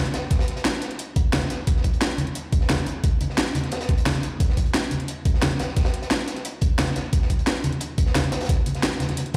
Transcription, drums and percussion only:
0.06 closed hi-hat soft
0.14 snare loud
0.14 closed hi-hat medium
0.22 snare soft
0.30 kick loud
0.30 snare medium
0.30 closed hi-hat medium
0.39 snare medium
0.39 closed hi-hat medium
0.48 snare soft
0.48 closed hi-hat medium
0.56 snare medium
0.56 closed hi-hat medium
0.65 snare loud
0.65 closed hi-hat medium
0.73 snare soft
0.81 snare soft
0.81 closed hi-hat medium
0.90 snare soft
0.90 closed hi-hat soft
0.99 closed hi-hat medium
1.16 kick loud
1.16 closed hi-hat medium
1.33 snare loud
1.33 closed hi-hat medium
1.33 high conga medium
1.42 snare soft
1.42 closed hi-hat soft
1.50 snare medium
1.50 closed hi-hat medium
1.67 kick loud
1.67 closed hi-hat medium
1.76 snare soft
1.84 kick medium
1.84 closed hi-hat medium
1.93 closed hi-hat soft
2.01 snare loud
2.01 closed hi-hat medium
2.18 closed hi-hat medium
2.18 high conga medium
2.27 closed hi-hat soft
2.35 closed hi-hat medium
2.53 kick loud
2.53 closed hi-hat medium
2.61 snare soft
2.69 snare loud
2.69 closed hi-hat medium
2.69 high conga medium
2.78 closed hi-hat soft
2.87 closed hi-hat medium
3.04 kick loud
3.04 closed hi-hat medium
3.21 closed hi-hat medium
3.21 high conga medium
3.30 snare soft
3.38 snare loud
3.38 closed hi-hat medium
3.46 snare soft
3.55 closed hi-hat medium
3.55 high conga medium
3.64 snare soft
3.64 closed hi-hat soft
3.71 snare loud
3.71 closed hi-hat medium
3.81 snare medium
3.81 closed hi-hat medium
3.89 kick loud
3.89 snare soft
3.89 closed hi-hat medium
3.98 closed hi-hat medium
4.06 snare loud
4.06 closed hi-hat medium
4.06 high conga medium
4.15 snare soft
4.15 closed hi-hat soft
4.23 closed hi-hat medium
4.40 kick loud
4.40 closed hi-hat medium
4.49 snare soft
4.57 kick medium
4.57 closed hi-hat medium
4.66 closed hi-hat soft
4.74 snare loud
4.74 closed hi-hat medium
4.91 closed hi-hat medium
4.91 high conga medium
5.00 closed hi-hat soft
5.08 closed hi-hat medium
5.25 kick loud
5.25 closed hi-hat medium
5.34 snare soft
5.42 snare loud
5.42 closed hi-hat medium
5.42 high conga medium
5.51 closed hi-hat soft
5.59 snare loud
5.59 closed hi-hat medium
5.68 snare soft
5.76 kick loud
5.76 snare soft
5.76 closed hi-hat medium
5.85 snare loud
5.85 closed hi-hat medium
5.94 snare soft
5.94 closed hi-hat medium
6.02 snare medium
6.02 closed hi-hat medium
6.10 snare loud
6.10 closed hi-hat medium
6.19 snare soft
6.27 snare medium
6.27 closed hi-hat medium
6.36 snare soft
6.36 closed hi-hat soft
6.45 closed hi-hat medium
6.61 kick loud
6.61 closed hi-hat medium
6.79 snare loud
6.79 closed hi-hat medium
6.79 high conga medium
6.87 snare soft
6.87 closed hi-hat soft
6.96 snare medium
6.96 closed hi-hat medium
7.13 kick loud
7.13 closed hi-hat medium
7.22 snare soft
7.30 kick medium
7.30 closed hi-hat medium
7.39 closed hi-hat soft
7.47 snare loud
7.47 closed hi-hat medium
7.64 closed hi-hat medium
7.64 high conga medium
7.72 closed hi-hat soft
7.81 closed hi-hat medium
7.98 kick loud
7.98 closed hi-hat medium
8.06 snare soft
8.15 snare loud
8.15 closed hi-hat loud
8.15 closed hi-hat medium
8.15 high conga medium
8.24 closed hi-hat soft
8.32 snare loud
8.32 closed hi-hat medium
8.41 snare medium
8.41 closed hi-hat medium
8.45 snare medium
8.45 closed hi-hat medium
8.49 kick loud
8.49 closed hi-hat loud
8.49 closed hi-hat medium
8.66 closed hi-hat medium
8.66 high conga medium
8.75 snare soft
8.75 closed hi-hat soft
8.83 snare loud
8.83 closed hi-hat loud
8.83 closed hi-hat medium
8.92 snare soft
9.00 snare medium
9.00 closed hi-hat medium
9.00 high conga medium
9.02 closed hi-hat medium
9.09 snare soft
9.09 closed hi-hat soft
9.09 high conga medium
9.17 closed hi-hat loud
9.17 closed hi-hat medium
9.26 closed hi-hat soft

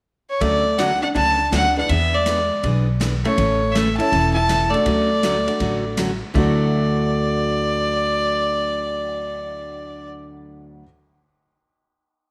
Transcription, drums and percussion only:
0.41 kick soft
0.41 ride medium
0.79 snare medium
0.79 hi-hat pedal medium
0.79 ride medium
1.15 kick soft
1.15 ride soft
1.53 snare medium
1.53 hi-hat pedal medium
1.53 ride medium
1.89 kick soft
1.89 ride medium
2.26 snare medium
2.26 hi-hat pedal medium
2.26 ride medium
2.63 kick soft
2.63 ride soft
3.01 snare medium
3.01 hi-hat pedal medium
3.01 ride medium
3.25 ride soft
3.38 kick soft
3.38 ride medium
3.75 snare medium
3.75 hi-hat pedal medium
3.75 ride medium
4.00 ride soft
4.12 kick soft
4.12 ride soft
4.49 snare medium
4.49 hi-hat pedal medium
4.49 ride medium
4.74 ride soft
4.86 kick soft
4.86 ride medium
5.23 snare medium
5.23 hi-hat pedal soft
5.23 ride medium
5.48 ride soft
5.60 kick soft
5.60 ride medium
5.97 snare medium
5.97 hi-hat pedal medium
5.97 ride medium
6.35 kick medium
6.35 crash medium
6.60 cymbal swell soft

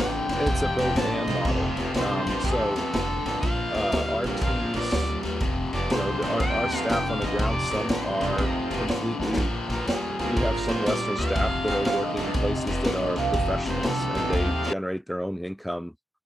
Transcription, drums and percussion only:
0.29 snare soft
0.29 ride medium
0.46 kick loud
0.46 snare soft
0.46 ride medium
0.78 snare soft
0.78 ride medium
0.96 snare loud
0.96 ride medium
1.28 snare soft
1.28 ride medium
1.45 kick loud
1.45 snare soft
1.45 crash loud
1.77 snare soft
1.77 ride medium
1.94 snare loud
1.94 ride medium
2.27 snare soft
2.27 ride medium
2.44 kick loud
2.44 snare soft
2.44 ride medium
2.76 snare soft
2.76 ride medium
2.93 snare loud
2.93 ride medium
3.26 snare soft
3.26 ride medium
3.43 kick loud
3.43 snare soft
3.43 ride medium
3.74 snare soft
3.74 ride soft
3.92 snare loud
3.92 ride medium
4.24 snare soft
4.24 ride medium
4.41 kick loud
4.41 snare soft
4.41 ride medium
4.74 snare soft
4.74 ride medium
4.91 snare loud
4.91 ride medium
5.23 snare soft
5.23 ride medium
5.40 kick loud
5.40 snare soft
5.40 ride medium
5.73 snare soft
5.73 ride soft
5.90 snare loud
5.90 ride medium
6.22 snare soft
6.22 ride medium
6.40 kick loud
6.40 snare soft
6.40 ride medium
6.72 snare soft
6.72 ride medium
6.89 snare loud
6.89 ride medium
7.22 snare soft
7.22 ride medium
7.39 kick loud
7.39 snare soft
7.39 ride medium
7.71 snare soft
7.71 ride medium
7.89 snare loud
7.89 ride medium
8.21 snare soft
8.21 ride medium
8.38 kick loud
8.38 snare soft
8.38 ride medium
8.71 snare soft
8.71 ride medium
8.88 snare loud
8.88 ride medium
9.22 snare medium
9.33 snare medium
9.38 kick loud
9.38 snare soft
9.38 ride medium
9.38 crash medium
9.70 snare soft
9.70 ride medium
9.87 snare loud
9.87 ride medium
10.19 snare soft
10.19 ride medium
10.37 kick loud
10.37 snare soft
10.37 ride medium
10.69 snare soft
10.69 ride medium
10.86 snare loud
10.86 ride medium
11.18 snare soft
11.18 ride medium
11.36 kick loud
11.36 snare soft
11.36 ride medium
11.68 snare soft
11.68 ride medium
11.85 snare loud
11.85 ride medium
12.17 snare soft
12.17 ride medium
12.34 kick loud
12.34 snare soft
12.34 ride medium
12.67 snare soft
12.67 ride medium
12.84 snare loud
12.84 ride medium
13.16 snare soft
13.16 ride medium
13.34 kick loud
13.34 snare soft
13.34 ride medium
13.66 snare soft
13.66 ride medium
13.83 snare loud
13.83 ride medium
14.15 snare soft
14.15 ride medium
14.33 kick loud
14.33 snare soft
14.33 ride medium
14.65 snare soft
14.65 ride medium

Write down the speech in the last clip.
It's a both and model. Um, so, uh, our teams, you know, our, our staff on the ground, some are completely we have some Western staff that are working in places that are professionals and they generate their own income